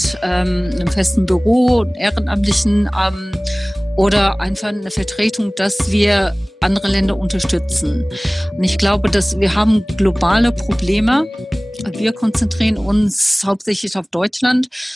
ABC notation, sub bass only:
X:1
M:4/4
L:1/16
Q:"Swing 16ths" 1/4=73
K:Edor
V:1 name="Sub bass" clef=bass
z B,,, A,,,2 C,,2 D,, z E,, z D,, B,,, C,,3 z | B,,,2 A,,,2 A,,,2 z6 E,,2 A,,, z | z B,,, A,,,2 C,,2 D,, z E,, z D,, B,,, C,,3 z | B,,,2 A,,,2 A,,,2 z6 E,,2 A,,, z |]